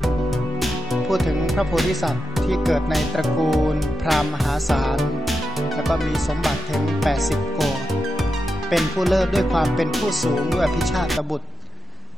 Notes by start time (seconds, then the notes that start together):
Already playing: D3
0.03 B1 F#3 B3 D4 F#4 B4, kick, closed hi-hat
0.18 B3 D4 F#4 B4
0.33 B2, closed hi-hat
0.62 B1, snare, closed hi-hat
0.91 B2 B3 D4 F#4 B4, closed hi-hat
1.20 B1, kick, closed hi-hat
1.49 B1, kick, closed hi-hat
1.78 B1, snare, clap, closed hi-hat
2.07 B2, closed hi-hat
2.36 B1 G3 B3 D4 G4 B4, kick, closed hi-hat
2.51 B3 D4 G4 B4
2.66 B2, kick, closed hi-hat
2.95 B1, snare, closed hi-hat
3.24 B2 B3 D4 G4 C#5, closed hi-hat
3.53 B1, kick, closed hi-hat
3.82 B1, closed hi-hat
4.11 B1, snare, clap, closed hi-hat
4.40 B2, kick, open hi-hat
4.69 D2 A3 B3 D4 F#4 A4, kick, closed hi-hat
4.84 B3 D4 F#4 A4
4.98 D3 D4, closed hi-hat
5.27 D2 A4, snare, closed hi-hat
5.42 B4
5.56 D3 B3 D4 F#4 A4, closed hi-hat
5.71 F#5
5.86 D2 D5, kick, closed hi-hat
6.00 B4
6.15 D2 A4, kick, closed hi-hat
6.29 F#4
6.44 D2 D4, snare, clap, closed hi-hat
6.73 G2 G3 A#3 D4 G4 A#4, closed hi-hat
6.88 A#3
7.02 G3, kick, closed hi-hat
7.17 A#3 D4 G4 A#4
7.32 G2 D4, closed hi-hat
7.61 G1 G5, snare, closed hi-hat
7.75 A#5
7.90 G2 A#3 D4 G4 A#4, closed hi-hat
8.04 G6
8.19 G1 D6, kick, closed hi-hat
8.33 A#5
8.48 G1 G5, closed hi-hat
8.63 G4
8.77 G1 D4, snare, clap, closed hi-hat
9.06 G2 G3, kick, closed hi-hat
9.21 A#3
9.35 B1 D3 F#3 B3 D4 F#4 B4, kick, closed hi-hat
9.50 B3 D4 F#4 B4
9.65 B2 D4, closed hi-hat
9.94 B1 F#5, snare, closed hi-hat
10.08 B5
10.23 B2 B3 D4 F#4 B4, closed hi-hat
10.37 F#6
10.52 B1 D6, kick, closed hi-hat
10.67 B5
10.81 B1 F#5, kick, closed hi-hat
10.96 F#4
11.10 B1 D4, snare, clap, closed hi-hat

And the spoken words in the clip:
พูดถึงพระโพธิสัตว์ที่เกิดในตระกูลพราหมณ์มหาศาลแล้วก็มีสมบัติถึง 80 โกด เป็นผู้เลิศด้วยความเป็นผู้สูงด้วยพิชาตบุตร